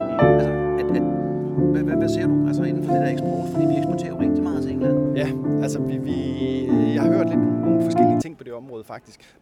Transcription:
0.00 0.17 E2 medium
0.00 0.18 E3 medium
0.00 0.18 G3 soft
0.00 0.18 D4 medium
0.00 0.17 B4 medium
0.00 0.17 D5 medium
0.00 0.21 E5 loud
0.00 0.22 G5 loud
0.19 1.54 D2 medium
0.19 1.54 F4 medium
0.19 1.54 A4 medium
0.19 1.19 D5 loud
0.89 1.56 F3 soft
0.89 1.56 C4 soft
0.89 1.56 D4 medium
1.57 4.16 D2 soft
1.57 2.56 F3 soft
1.57 1.92 D4 medium
1.91 3.18 A2 soft
1.91 2.25 E4 medium
2.24 2.88 D3 soft
2.24 2.85 D4 medium
2.57 3.21 F3 soft
2.88 3.54 D3 soft
2.88 4.16 C4 medium
2.88 3.56 F4 medium
3.22 3.86 F3 soft
3.54 4.18 D3 soft
3.54 4.21 E4 medium
3.88 4.19 F3 soft
4.19 6.07 F2 soft
4.19 5.42 A3 soft
4.19 4.84 D4 medium
4.52 5.14 C3 soft
4.81 5.45 D3 soft
4.81 5.47 C4 medium
5.15 5.76 C3 soft
5.44 6.68 D3 soft
5.44 6.68 A3 soft
5.44 6.35 D4 medium
5.78 6.39 C3 soft
6.09 6.70 F2 soft
6.40 6.71 C3 soft
6.69 7.33 A#2 medium
6.69 7.94 A3 soft
6.69 7.03 D4 medium
7.00 7.65 F3 soft
7.00 7.34 E4 medium
7.32 7.98 A#2 medium
7.32 7.66 D4 medium
7.63 8.22 F3 soft
7.63 7.98 E4 medium
7.96 8.22 A#2 medium
7.96 8.22 D4 medium
7.96 8.22 F4 medium

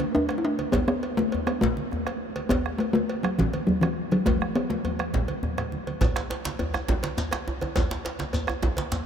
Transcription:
0.00 0.14 D4 medium
0.00 cowbell soft
0.00 djembe slap soft
0.00 high conga medium
0.14 0.36 D4 loud
0.14 bombo rim soft
0.14 high conga soft
0.14 djembe bass medium
0.29 bombo rim medium
0.29 cowbell soft
0.29 djembe slap medium
0.29 djembe tone medium
0.38 0.46 E4 medium
0.45 0.74 D4 loud
0.59 cowbell soft
0.59 high conga medium
0.72 0.87 B3 medium
0.72 bombo low medium
0.72 cowbell medium
0.72 djembe slap medium
0.72 high conga soft
0.72 low conga medium
0.72 djembe bass medium
0.88 1.19 B3 medium
0.88 bombo rim medium
0.88 djembe tone medium
1.03 cowbell soft
1.03 djembe slap soft
1.17 1.48 A3 loud
1.17 bombo rim soft
1.17 djembe slap medium
1.17 high conga medium
1.32 cowbell medium
1.32 djembe bass medium
1.47 1.63 B3 medium
1.47 bombo rim medium
1.47 cowbell soft
1.47 djembe tone soft
1.61 2.35 A3 medium
1.61 bombo low medium
1.61 djembe slap medium
1.61 low conga medium
1.77 djembe slap soft
1.77 high conga medium
1.91 bombo rim soft
1.91 high conga soft
1.91 djembe bass medium
2.07 bombo rim medium
2.07 cowbell soft
2.07 djembe slap medium
2.07 djembe tone medium
2.36 cowbell medium
2.36 high conga soft
2.49 2.80 B3 medium
2.49 bombo low medium
2.49 cowbell medium
2.49 djembe slap medium
2.49 high conga soft
2.49 low conga medium
2.49 djembe bass medium
2.66 bombo rim medium
2.66 djembe tone medium
2.78 2.93 A3 medium
2.78 cowbell soft
2.78 djembe slap soft
2.93 3.25 A3 medium
2.93 bombo rim soft
2.93 djembe slap medium
2.93 high conga medium
3.09 cowbell medium
3.23 3.38 F#3 medium
3.23 bombo rim medium
3.23 cowbell medium
3.23 djembe tone medium
3.39 3.68 E3 medium
3.39 bombo low medium
3.39 djembe slap medium
3.39 low conga medium
3.53 cowbell medium
3.53 djembe slap soft
3.53 high conga medium
3.67 3.81 F#3 medium
3.67 high conga soft
3.67 djembe bass medium
3.81 4.13 E3 medium
3.81 bombo rim medium
3.81 cowbell soft
3.81 djembe slap medium
3.81 djembe tone medium
4.11 4.25 F#3 medium
4.11 cowbell soft
4.11 high conga medium
4.26 4.57 A3 medium
4.26 bombo rim soft
4.26 bombo low loud
4.26 cowbell medium
4.26 djembe slap medium
4.26 low conga medium
4.26 djembe bass medium
4.41 bombo rim medium
4.41 high conga soft
4.41 djembe tone medium
4.55 4.71 B3 medium
4.55 bombo rim soft
4.55 cowbell soft
4.55 high conga soft
4.70 5.14 A3 medium
4.70 djembe slap medium
4.70 high conga medium
4.84 bombo rim soft
4.84 cowbell soft
4.84 djembe bass medium
4.99 bombo rim medium
4.99 cowbell soft
4.99 djembe tone medium
5.14 bombo rim soft
5.14 bombo low medium
5.14 djembe slap medium
5.14 low conga medium
5.28 cowbell soft
5.28 djembe slap soft
5.28 high conga medium
5.43 bombo rim soft
5.43 djembe bass medium
5.43 low conga soft
5.58 bombo rim medium
5.58 cowbell soft
5.58 djembe slap medium
5.58 djembe tone medium
5.58 low conga soft
5.72 high conga medium
5.87 cowbell soft
5.87 high conga medium
6.01 bombo low loud
6.01 cowbell medium
6.01 djembe slap medium
6.01 djembe tone medium
6.01 high conga soft
6.01 djembe bass medium
6.01 low conga medium
6.01 shekere medium
6.16 bombo rim medium
6.16 djembe slap medium
6.16 djembe tone medium
6.16 shekere soft
6.30 cowbell soft
6.30 djembe slap soft
6.30 djembe slap medium
6.45 bombo rim soft
6.45 djembe slap medium
6.45 high conga medium
6.45 shekere soft
6.59 cowbell medium
6.59 djembe tone medium
6.59 djembe bass medium
6.74 bombo rim medium
6.74 cowbell soft
6.74 djembe tone medium
6.74 shekere soft
6.88 bombo low medium
6.88 djembe slap medium
6.88 djembe tone loud
6.88 low conga medium
7.03 cowbell soft
7.03 djembe slap soft
7.03 djembe slap medium
7.03 high conga medium
7.18 bombo rim soft
7.18 djembe slap medium
7.18 high conga soft
7.18 djembe bass medium
7.18 shekere medium
7.31 bombo rim medium
7.31 cowbell soft
7.31 djembe slap medium
7.31 djembe tone medium
7.48 djembe tone medium
7.61 cowbell soft
7.61 high conga medium
7.61 djembe tone medium
7.76 bombo low loud
7.76 cowbell medium
7.76 djembe slap medium
7.76 high conga soft
7.76 djembe tone medium
7.76 low conga medium
7.76 djembe bass medium
7.76 shekere medium
7.91 djembe slap medium
7.91 djembe tone medium
7.91 shekere soft
8.05 cowbell soft
8.05 djembe slap medium
8.19 bombo rim soft
8.19 djembe slap medium
8.19 high conga medium
8.19 shekere soft
8.33 cowbell medium
8.33 djembe tone medium
8.33 djembe bass medium
8.33 shekere medium
8.47 bombo rim medium
8.47 cowbell soft
8.47 djembe tone medium
8.47 shekere soft
8.62 bombo low medium
8.62 djembe slap medium
8.62 djembe tone loud
8.62 low conga medium
8.77 cowbell soft
8.77 djembe slap medium
8.77 djembe slap soft
8.77 high conga medium
8.91 bombo rim soft
8.91 djembe slap medium
8.91 high conga soft
8.91 djembe bass medium
8.91 shekere medium

